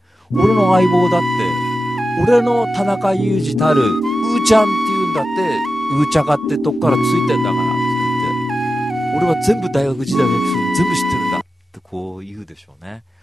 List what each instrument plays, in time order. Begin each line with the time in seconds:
0.30 tine electric piano B2 A#3 C#4
0.35 tine electric piano D#4 F#4, flute C#6
0.77 flute B5
1.98 flute G#5
2.39 flute F#5
3.17 tine electric piano B2 A#3 C#4 D#4 G#4
3.56 tine electric piano A#3 C#4
3.60 tine electric piano D#4 E4, flute D#6
3.69 tine electric piano G4
4.03 flute C#6
5.18 flute A5
5.25 flute A#5
5.65 flute C#6
6.43 tine electric piano A#3 C#4 D#4 G4
6.82 tine electric piano B2 A#3 C#4
6.87 tine electric piano D#4 F#4, flute C#6
7.28 flute B5
8.50 flute G#5
8.90 flute F#5
10.08 tine electric piano F#3 A#3 C#4
10.13 tine electric piano B3 E4 G#4, flute C#6
10.54 flute B5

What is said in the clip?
俺の相棒だって、俺の田中裕二たる、うーちゃんって言うんだって、うーちゃかってとこからついてんだから、つって言って、俺は全部大学時代のエピソードも全部知ってるんだってこう言うでしょうね。